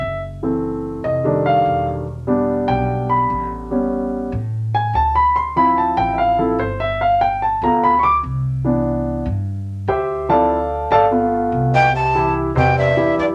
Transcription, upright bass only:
0.01 F#1
1.04 F1
1.66 E1
2.68 B1
3.30 A1
4.32 A2
4.93 D2
5.97 A1
6.59 G1
7.62 D2
8.23 C2
9.26 G2
9.88 D2
10.91 G1
11.52 C2
12.55 E2
13.18 F#2

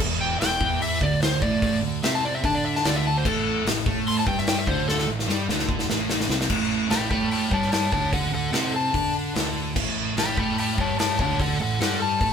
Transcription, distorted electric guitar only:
0.00 E2
0.39 E2
0.60 E3
1.01 D3
1.42 A2
1.83 D3
2.03 C4
2.43 D4
2.84 D3
3.25 A2
3.65 A2
3.86 A3
4.27 G3
4.66 D3
5.07 A2
5.28 G3
5.48 D3
5.88 A2
6.29 C3
6.49 A2
6.90 A2
7.10 A3
7.50 G3
7.91 D3
8.32 D3
8.52 C4
8.93 D4
9.34 D3
9.75 A2
10.17 A2
10.37 A3
10.77 G3
11.18 D3
11.60 A2
11.80 G3
12.21 A3

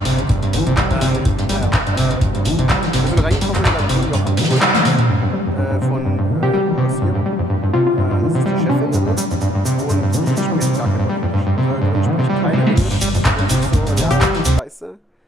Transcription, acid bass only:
0.05 C3
0.19 D3
0.29 G2
0.43 G2
0.53 F3
0.67 C3
0.77 G3
0.91 D3
1.01 C3
1.15 D3
1.25 G2
1.39 G2
1.49 G3
1.63 F2
1.73 G2
1.87 G2
1.97 C3
2.11 D3
2.21 G2
2.35 G2
2.45 F3
2.59 C3
2.69 G3
2.83 D3
2.93 C3
3.07 D3
3.17 G2
3.31 G2
3.41 G3
3.55 F2
3.66 G2
3.79 G2
3.90 C3
4.03 D3
4.13 G2
4.27 G2
4.37 F3
4.51 C3
4.61 G3
4.75 D3
4.85 C3
4.99 D3
5.09 G2
5.23 G2
5.33 G3
5.47 F2
5.57 G2
5.71 G2
5.81 C3
5.95 D3
6.05 G2
6.19 G2
6.29 F3
6.43 C3
6.54 G3
6.67 D3
6.78 C3
6.91 D3
7.02 G2
7.15 G2
7.26 G3
7.39 F2
7.50 G2
7.63 G2
7.74 C3
7.87 D3
7.98 G2
8.11 G2
8.21 F3
8.35 C3
8.45 G3
8.59 D3
8.69 C3
8.83 D3
8.93 G2
9.07 G2
9.18 G3
9.31 F2
9.41 G2
9.55 G2
9.65 C3
9.79 D3
9.89 G2
10.03 G2
10.13 F3
10.27 C3
10.37 G3
10.51 D3
10.61 C3
10.75 D3
10.85 G2
10.99 G2
11.09 G3
11.23 F2
11.33 G2
11.47 G2
11.57 C3
11.71 D3
11.81 G2
11.95 G2
12.05 F3
12.19 C3
12.29 G3
12.43 D3
12.54 C3
12.67 D3
12.77 G2
12.91 G2
13.02 G3
13.15 F2
13.25 G2
13.39 G2
13.49 C3
13.63 D3
13.73 G2
13.87 G2
13.97 F3
14.11 C3
14.21 G3
14.35 D3
14.45 C3

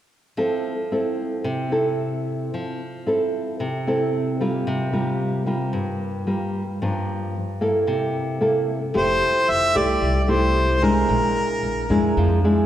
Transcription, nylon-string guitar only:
0.37 F3 C4 E4 A4
0.92 C4 E4 A4
1.44 C3
1.72 C4 E4 A4
2.54 F3
3.06 C4 E4 A4
3.60 C3
3.87 C4 E4 A4
4.41 G3 A#3 F4
4.67 C3
4.92 G3 A#3 F4
5.46 G3 A#3 F4
5.73 G2
6.27 G3 A#3 F4
6.82 G2 F3 A#3 D4
7.61 A#3 E4 A4
7.87 C3
8.41 A#3 E4 A4
8.94 F3 A3 E4 G4
9.75 A3 E4 G4
10.01 C3
10.28 A3 E4 G4
10.82 G#3 D4 E4
11.09 A#2
11.90 G#3 D4 E4
12.18 F3
12.44 G#3 D4 E4

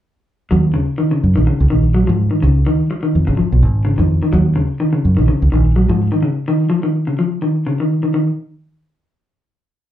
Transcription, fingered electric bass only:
0.52 D#2
1.23 F#2
1.37 A#1
1.60 C#2
1.72 A#1
2.09 G#2
2.43 C#2
3.15 F2
3.28 G#1
3.52 B1
3.63 G#1
3.99 F2
4.33 D#2
5.05 F#2
5.18 A#1
5.42 C#2
5.53 A#1
5.89 G#2

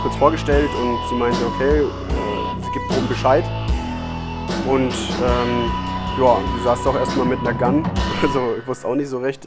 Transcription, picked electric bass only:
Already playing: A1
0.52 E1
1.32 F#1
1.71 B0
2.10 B0
2.51 B0
2.91 A1
3.69 E1
4.49 F#1
4.89 B0
5.28 B0
7.98 B0

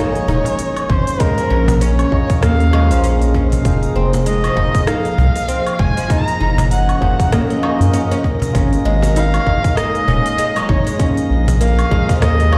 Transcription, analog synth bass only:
0.28 D#1
0.90 G#1
1.51 A#1
2.12 A#1
2.43 D#2
2.91 A#1
3.65 F1
3.96 F1
4.57 F1
5.18 C2
5.79 F1
6.41 F#1
7.02 F#1
7.80 F#2
8.55 G#1
8.85 G#1
9.47 G#1
10.08 D#1
10.69 G#1
11.30 A#1
11.91 A#1
12.22 D#2

